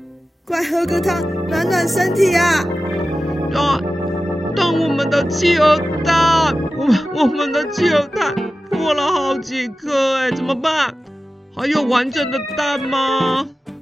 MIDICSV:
0, 0, Header, 1, 3, 480
1, 0, Start_track
1, 0, Tempo, 362757
1, 1151, Time_signature, 4, 2, 24, 8
1, 17695, End_track
2, 0, Start_track
2, 0, Title_t, "Hollow-body jazz guitar"
2, 0, Program_c, 0, 26
2, 10289, Note_on_c, 0, 44, 55
2, 10295, Note_on_c, 0, 59, 52
2, 10297, Note_on_c, 0, 54, 51
2, 10309, Note_on_c, 0, 63, 59
2, 10565, Note_off_c, 0, 44, 0
2, 10568, Note_off_c, 0, 59, 0
2, 10569, Note_off_c, 0, 54, 0
2, 10575, Note_off_c, 0, 63, 0
2, 11072, Note_on_c, 0, 55, 55
2, 11079, Note_on_c, 0, 58, 64
2, 11082, Note_on_c, 0, 65, 57
2, 11085, Note_on_c, 0, 69, 58
2, 11220, Note_off_c, 0, 55, 0
2, 11224, Note_off_c, 0, 58, 0
2, 11225, Note_off_c, 0, 65, 0
2, 11226, Note_off_c, 0, 69, 0
2, 11552, Note_on_c, 0, 54, 50
2, 11561, Note_on_c, 0, 58, 61
2, 11568, Note_on_c, 0, 64, 59
2, 11577, Note_on_c, 0, 68, 58
2, 11700, Note_off_c, 0, 54, 0
2, 11704, Note_off_c, 0, 58, 0
2, 11708, Note_off_c, 0, 64, 0
2, 11712, Note_off_c, 0, 68, 0
2, 13646, Note_on_c, 0, 53, 62
2, 13649, Note_on_c, 0, 60, 63
2, 13658, Note_on_c, 0, 62, 57
2, 13661, Note_on_c, 0, 69, 70
2, 13922, Note_off_c, 0, 53, 0
2, 13923, Note_off_c, 0, 60, 0
2, 13928, Note_off_c, 0, 62, 0
2, 13929, Note_off_c, 0, 69, 0
2, 15546, Note_on_c, 0, 57, 59
2, 15552, Note_on_c, 0, 67, 57
2, 15554, Note_on_c, 0, 61, 56
2, 15558, Note_on_c, 0, 71, 61
2, 15830, Note_off_c, 0, 57, 0
2, 15833, Note_off_c, 0, 67, 0
2, 15834, Note_off_c, 0, 61, 0
2, 15836, Note_off_c, 0, 71, 0
2, 17468, Note_on_c, 0, 53, 52
2, 17475, Note_on_c, 0, 63, 53
2, 17481, Note_on_c, 0, 66, 65
2, 17491, Note_on_c, 0, 69, 54
2, 17695, Note_off_c, 0, 53, 0
2, 17695, Note_off_c, 0, 63, 0
2, 17695, Note_off_c, 0, 66, 0
2, 17695, Note_off_c, 0, 69, 0
2, 17695, End_track
3, 0, Start_track
3, 0, Title_t, "Tonewheel organ"
3, 0, Program_c, 1, 16
3, 1120, Note_on_c, 1, 41, 41
3, 1141, Note_on_c, 1, 53, 38
3, 1162, Note_on_c, 1, 55, 39
3, 1175, Note_on_c, 1, 62, 37
3, 1185, Note_on_c, 1, 69, 47
3, 2053, Note_on_c, 1, 46, 46
3, 2095, Note_on_c, 1, 52, 43
3, 2097, Note_off_c, 1, 41, 0
3, 2108, Note_off_c, 1, 53, 0
3, 2118, Note_off_c, 1, 55, 0
3, 2123, Note_on_c, 1, 56, 43
3, 2125, Note_off_c, 1, 62, 0
3, 2130, Note_off_c, 1, 69, 0
3, 2156, Note_on_c, 1, 61, 46
3, 2195, Note_on_c, 1, 70, 52
3, 3044, Note_off_c, 1, 46, 0
3, 3065, Note_off_c, 1, 52, 0
3, 3066, Note_on_c, 1, 41, 47
3, 3075, Note_on_c, 1, 53, 41
3, 3079, Note_off_c, 1, 56, 0
3, 3083, Note_on_c, 1, 63, 45
3, 3084, Note_on_c, 1, 55, 42
3, 3085, Note_on_c, 1, 69, 51
3, 3096, Note_off_c, 1, 61, 0
3, 3115, Note_off_c, 1, 70, 0
3, 3570, Note_on_c, 1, 72, 38
3, 3795, Note_on_c, 1, 74, 45
3, 3933, Note_off_c, 1, 72, 0
3, 4009, Note_on_c, 1, 39, 46
3, 4021, Note_off_c, 1, 53, 0
3, 4023, Note_on_c, 1, 51, 44
3, 4031, Note_off_c, 1, 41, 0
3, 4037, Note_on_c, 1, 53, 42
3, 4040, Note_off_c, 1, 55, 0
3, 4040, Note_off_c, 1, 63, 0
3, 4041, Note_off_c, 1, 69, 0
3, 4056, Note_on_c, 1, 61, 43
3, 4078, Note_on_c, 1, 68, 52
3, 4130, Note_off_c, 1, 74, 0
3, 4926, Note_on_c, 1, 41, 50
3, 4951, Note_off_c, 1, 53, 0
3, 4967, Note_on_c, 1, 53, 43
3, 4983, Note_off_c, 1, 39, 0
3, 4990, Note_off_c, 1, 51, 0
3, 4999, Note_on_c, 1, 55, 46
3, 5007, Note_off_c, 1, 61, 0
3, 5017, Note_off_c, 1, 68, 0
3, 5042, Note_on_c, 1, 62, 42
3, 5075, Note_on_c, 1, 69, 48
3, 5922, Note_off_c, 1, 41, 0
3, 5930, Note_on_c, 1, 46, 44
3, 5942, Note_off_c, 1, 53, 0
3, 5947, Note_on_c, 1, 52, 46
3, 5958, Note_off_c, 1, 55, 0
3, 5961, Note_on_c, 1, 56, 43
3, 5980, Note_off_c, 1, 62, 0
3, 5983, Note_on_c, 1, 61, 43
3, 5996, Note_off_c, 1, 69, 0
3, 6000, Note_on_c, 1, 70, 50
3, 6886, Note_on_c, 1, 41, 50
3, 6902, Note_on_c, 1, 53, 46
3, 6904, Note_off_c, 1, 46, 0
3, 6912, Note_off_c, 1, 52, 0
3, 6919, Note_off_c, 1, 56, 0
3, 6922, Note_on_c, 1, 55, 49
3, 6930, Note_off_c, 1, 61, 0
3, 6934, Note_on_c, 1, 63, 49
3, 6939, Note_off_c, 1, 70, 0
3, 6952, Note_on_c, 1, 69, 60
3, 7392, Note_on_c, 1, 74, 41
3, 7634, Note_on_c, 1, 72, 41
3, 7764, Note_off_c, 1, 74, 0
3, 7846, Note_on_c, 1, 39, 59
3, 7860, Note_off_c, 1, 53, 0
3, 7862, Note_off_c, 1, 41, 0
3, 7863, Note_on_c, 1, 51, 46
3, 7876, Note_on_c, 1, 53, 54
3, 7880, Note_off_c, 1, 55, 0
3, 7885, Note_off_c, 1, 63, 0
3, 7891, Note_on_c, 1, 61, 51
3, 7895, Note_off_c, 1, 69, 0
3, 7914, Note_on_c, 1, 68, 58
3, 7970, Note_off_c, 1, 72, 0
3, 8821, Note_off_c, 1, 39, 0
3, 8830, Note_off_c, 1, 51, 0
3, 8837, Note_off_c, 1, 53, 0
3, 8844, Note_off_c, 1, 61, 0
3, 8855, Note_off_c, 1, 68, 0
3, 8883, Note_on_c, 1, 63, 75
3, 9330, Note_on_c, 1, 66, 70
3, 9354, Note_off_c, 1, 63, 0
3, 9804, Note_on_c, 1, 70, 87
3, 9817, Note_off_c, 1, 66, 0
3, 10111, Note_on_c, 1, 68, 93
3, 10123, Note_off_c, 1, 70, 0
3, 10557, Note_off_c, 1, 68, 0
3, 10757, Note_on_c, 1, 67, 85
3, 11202, Note_off_c, 1, 67, 0
3, 11544, Note_on_c, 1, 66, 73
3, 12453, Note_off_c, 1, 66, 0
3, 16050, Note_on_c, 1, 76, 93
3, 16350, Note_on_c, 1, 75, 92
3, 16363, Note_off_c, 1, 76, 0
3, 16792, Note_off_c, 1, 75, 0
3, 16838, Note_on_c, 1, 73, 83
3, 16996, Note_on_c, 1, 71, 75
3, 17001, Note_off_c, 1, 73, 0
3, 17307, Note_on_c, 1, 69, 90
3, 17315, Note_off_c, 1, 71, 0
3, 17695, Note_off_c, 1, 69, 0
3, 17695, End_track
0, 0, End_of_file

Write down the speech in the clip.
快喝个汤暖暖身体啊！但但我们的企鹅蛋，我们我们的企鹅蛋破了好几颗哎，怎么办？还有完整的蛋吗？